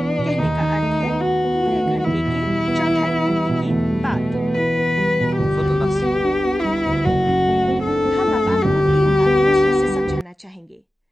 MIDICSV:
0, 0, Header, 1, 3, 480
1, 0, Start_track
1, 0, Key_signature, 1, "minor"
1, 0, Tempo, 824176
1, 1195, Time_signature, 4, 2, 24, 8
1, 2144, Tempo, 869565
1, 2624, Tempo, 831025
1, 4064, Tempo, 806452
1, 5948, End_track
2, 0, Start_track
2, 0, Title_t, "Cello"
2, 0, Program_c, 0, 42
2, 0, Note_on_c, 0, 62, 47
2, 226, Note_on_c, 0, 63, 53
2, 235, Note_off_c, 0, 62, 0
2, 704, Note_on_c, 0, 66, 49
2, 713, Note_off_c, 0, 63, 0
2, 1151, Note_off_c, 0, 66, 0
2, 1158, Note_on_c, 0, 66, 41
2, 1190, Note_on_c, 0, 64, 58
2, 1198, Note_off_c, 0, 66, 0
2, 2135, Note_off_c, 0, 64, 0
2, 2139, Note_on_c, 0, 57, 56
2, 2621, Note_on_c, 0, 71, 50
2, 2630, Note_off_c, 0, 57, 0
2, 3095, Note_off_c, 0, 71, 0
2, 3098, Note_on_c, 0, 67, 62
2, 3807, Note_on_c, 0, 64, 54
2, 3816, Note_off_c, 0, 67, 0
2, 4066, Note_on_c, 0, 66, 50
2, 4074, Note_off_c, 0, 64, 0
2, 4530, Note_off_c, 0, 66, 0
2, 4533, Note_on_c, 0, 69, 60
2, 5007, Note_on_c, 0, 67, 72
2, 5016, Note_off_c, 0, 69, 0
2, 5948, Note_off_c, 0, 67, 0
2, 5948, End_track
3, 0, Start_track
3, 0, Title_t, "Grand piano"
3, 0, Program_c, 1, 0
3, 0, Control_c, 1, 64, 127
3, 0, Note_on_c, 1, 40, 36
3, 0, Note_on_c, 1, 47, 29
3, 0, Note_on_c, 1, 59, 30
3, 0, Note_on_c, 1, 64, 30
3, 0, Note_on_c, 1, 67, 32
3, 108, Note_off_c, 1, 47, 0
3, 108, Note_on_c, 1, 47, 31
3, 177, Note_off_c, 1, 59, 0
3, 200, Note_off_c, 1, 40, 0
3, 228, Note_off_c, 1, 47, 0
3, 230, Note_on_c, 1, 39, 38
3, 238, Control_c, 1, 64, 0
3, 239, Note_off_c, 1, 67, 0
3, 243, Note_off_c, 1, 64, 0
3, 344, Control_c, 1, 64, 127
3, 352, Note_on_c, 1, 51, 29
3, 481, Note_on_c, 1, 57, 29
3, 545, Note_off_c, 1, 51, 0
3, 598, Note_on_c, 1, 59, 30
3, 669, Note_off_c, 1, 57, 0
3, 714, Note_on_c, 1, 66, 30
3, 788, Note_off_c, 1, 59, 0
3, 843, Note_on_c, 1, 59, 30
3, 906, Note_off_c, 1, 66, 0
3, 970, Note_on_c, 1, 57, 31
3, 1031, Note_off_c, 1, 59, 0
3, 1081, Note_on_c, 1, 51, 31
3, 1155, Note_off_c, 1, 57, 0
3, 1173, Note_off_c, 1, 39, 0
3, 1198, Note_off_c, 1, 51, 0
3, 1205, Note_on_c, 1, 40, 36
3, 1206, Control_c, 1, 64, 0
3, 1292, Control_c, 1, 64, 127
3, 1318, Note_on_c, 1, 47, 30
3, 1435, Note_on_c, 1, 55, 31
3, 1506, Note_off_c, 1, 47, 0
3, 1560, Note_on_c, 1, 59, 29
3, 1624, Note_off_c, 1, 55, 0
3, 1671, Note_on_c, 1, 64, 33
3, 1744, Note_off_c, 1, 59, 0
3, 1804, Note_on_c, 1, 59, 29
3, 1859, Note_off_c, 1, 64, 0
3, 1910, Note_on_c, 1, 55, 32
3, 1985, Note_off_c, 1, 59, 0
3, 2034, Note_on_c, 1, 47, 32
3, 2098, Note_off_c, 1, 55, 0
3, 2125, Note_off_c, 1, 40, 0
3, 2156, Note_on_c, 1, 40, 36
3, 2218, Note_off_c, 1, 47, 0
3, 2270, Note_on_c, 1, 55, 29
3, 2388, Note_on_c, 1, 47, 33
3, 2459, Note_off_c, 1, 55, 0
3, 2508, Note_on_c, 1, 59, 32
3, 2579, Note_off_c, 1, 47, 0
3, 2631, Note_on_c, 1, 64, 32
3, 2701, Note_off_c, 1, 59, 0
3, 2757, Note_on_c, 1, 59, 32
3, 2824, Note_off_c, 1, 64, 0
3, 2870, Note_on_c, 1, 55, 34
3, 2944, Note_off_c, 1, 59, 0
3, 3001, Note_on_c, 1, 47, 30
3, 3059, Note_off_c, 1, 55, 0
3, 3089, Note_off_c, 1, 40, 0
3, 3111, Note_on_c, 1, 31, 40
3, 3112, Note_off_c, 1, 47, 0
3, 3115, Control_c, 1, 64, 0
3, 3226, Control_c, 1, 64, 127
3, 3236, Note_on_c, 1, 38, 32
3, 3350, Note_on_c, 1, 55, 34
3, 3420, Note_off_c, 1, 38, 0
3, 3472, Note_on_c, 1, 59, 31
3, 3537, Note_off_c, 1, 55, 0
3, 3596, Note_on_c, 1, 62, 34
3, 3660, Note_off_c, 1, 59, 0
3, 3715, Note_on_c, 1, 59, 29
3, 3782, Note_off_c, 1, 62, 0
3, 3832, Note_on_c, 1, 55, 34
3, 3902, Note_off_c, 1, 59, 0
3, 3959, Note_on_c, 1, 38, 35
3, 4020, Note_off_c, 1, 55, 0
3, 4043, Note_off_c, 1, 31, 0
3, 4072, Note_off_c, 1, 38, 0
3, 4072, Note_on_c, 1, 30, 44
3, 4073, Control_c, 1, 64, 0
3, 4171, Control_c, 1, 64, 127
3, 4197, Note_on_c, 1, 42, 32
3, 4321, Note_on_c, 1, 57, 33
3, 4385, Note_off_c, 1, 42, 0
3, 4442, Note_on_c, 1, 60, 34
3, 4507, Note_off_c, 1, 57, 0
3, 4555, Note_on_c, 1, 62, 36
3, 4626, Note_off_c, 1, 60, 0
3, 4664, Note_on_c, 1, 60, 35
3, 4742, Note_off_c, 1, 62, 0
3, 4795, Note_on_c, 1, 57, 35
3, 4857, Note_off_c, 1, 60, 0
3, 4906, Note_on_c, 1, 42, 34
3, 4982, Note_off_c, 1, 57, 0
3, 5006, Note_off_c, 1, 30, 0
3, 5020, Note_on_c, 1, 31, 43
3, 5026, Note_off_c, 1, 42, 0
3, 5036, Control_c, 1, 64, 0
3, 5139, Note_on_c, 1, 38, 36
3, 5141, Control_c, 1, 64, 127
3, 5260, Note_on_c, 1, 55, 36
3, 5334, Note_off_c, 1, 38, 0
3, 5383, Note_on_c, 1, 59, 37
3, 5454, Note_off_c, 1, 55, 0
3, 5504, Note_on_c, 1, 62, 39
3, 5576, Note_off_c, 1, 59, 0
3, 5624, Note_on_c, 1, 59, 33
3, 5696, Note_off_c, 1, 62, 0
3, 5749, Note_on_c, 1, 55, 34
3, 5816, Note_off_c, 1, 59, 0
3, 5863, Note_on_c, 1, 38, 35
3, 5939, Note_off_c, 1, 55, 0
3, 5948, Note_off_c, 1, 31, 0
3, 5948, Note_off_c, 1, 38, 0
3, 5948, End_track
0, 0, End_of_file